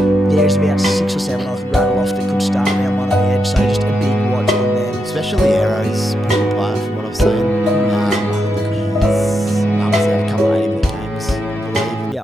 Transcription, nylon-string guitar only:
0.00 2.65 G2 medium
0.00 1.75 G3 medium
0.00 2.20 B3 medium
0.00 0.39 F#4 medium
0.39 1.29 F#4 medium
0.85 3.58 B4 medium
1.29 3.51 F#4 medium
2.20 3.57 B3 soft
3.11 3.56 G2 medium
3.56 7.15 G#2 medium
3.56 5.37 G#3 medium
3.56 5.83 B3 medium
3.56 4.01 F#4 medium
3.56 4.47 B4 medium
4.02 4.93 F#4 medium
4.48 7.15 B4 medium
4.94 6.28 F#4 medium
5.38 8.88 G#3 medium
5.84 9.46 B3 medium
6.29 6.73 F#4 medium
6.74 7.14 F#4 medium
7.19 10.78 G#2 medium
7.64 8.56 E4 medium
8.10 8.33 G#4 medium
8.33 9.92 B4 medium
8.56 10.37 E4 medium
9.00 10.77 G#3 medium
9.47 10.84 B3 soft
9.93 10.78 B4 medium
10.38 10.78 E4 medium
10.84 12.12 A2 medium
11.30 12.12 E4 medium
11.75 12.12 G#4 medium

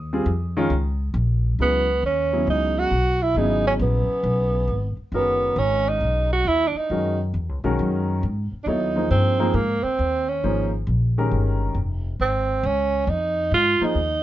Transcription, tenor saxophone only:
1.62 2.02 B3 medium
2.06 2.46 C#4 medium
2.50 2.80 D#4 medium
2.78 3.24 F#4 medium
3.23 3.39 E4 medium
3.37 3.66 D#4 medium
3.67 3.74 C#4 medium
3.83 4.95 B3 medium
5.15 5.60 B3 medium
5.59 5.90 C#4 medium
5.89 6.32 D#4 medium
6.33 6.49 F#4 medium
6.48 6.69 E4 loud
6.67 6.79 D4 medium
6.77 7.20 D#4 medium
8.64 8.69 D4 medium
8.64 9.11 D#4 medium
9.11 9.57 C4 medium
9.55 9.85 A#3 medium
9.83 10.30 C4 medium
10.29 10.73 C#4 medium
12.21 12.68 C4 medium
12.66 13.05 C#4 medium
13.05 13.11 C#4 medium
13.10 13.53 D#4 medium
13.54 13.86 F4 loud
13.85 14.23 D#4 medium

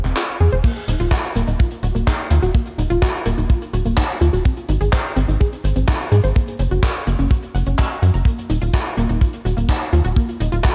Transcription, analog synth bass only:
0.04 0.13 F1 medium
0.40 0.49 F2 medium
0.52 0.61 F1 medium
0.88 0.97 D#1 loud
1.00 1.09 D#1 medium
1.36 1.44 D#1 medium
1.47 1.56 D#1 medium
1.83 1.92 D#1 loud
1.95 2.04 D#1 medium
2.31 2.40 D#2 loud
2.42 2.51 D#1 medium
2.78 2.87 D#1 loud
2.90 2.99 D#1 medium
3.26 3.35 D#1 medium
3.38 3.47 D#1 medium
3.73 3.82 D#1 loud
3.85 3.94 D#1 medium
4.21 4.30 D#2 medium
4.33 4.42 D#1 medium
4.69 4.78 G#1 loud
4.81 4.90 G#1 medium
5.16 5.25 G#1 medium
5.28 5.37 G#1 medium
5.64 5.73 G#1 loud
5.76 5.85 G#1 medium
6.12 6.21 G#2 medium
6.24 6.33 G#1 medium
6.59 6.68 F#1 loud
6.71 6.80 F#1 medium
7.07 7.16 F#1 loud
7.19 7.28 F#1 medium
7.55 7.64 F#1 loud
7.67 7.75 F#1 medium
8.02 8.11 F#2 loud
8.14 8.23 F#1 medium
8.50 8.59 D#1 loud
8.62 8.71 D#1 medium
8.97 9.06 D#1 loud
9.10 9.18 D#1 medium
9.45 9.54 D#1 loud
9.57 9.66 D#1 medium
9.93 10.02 D#2 loud
10.05 10.14 D#1 medium
10.40 10.49 D#1 medium
10.52 10.61 D#1 medium

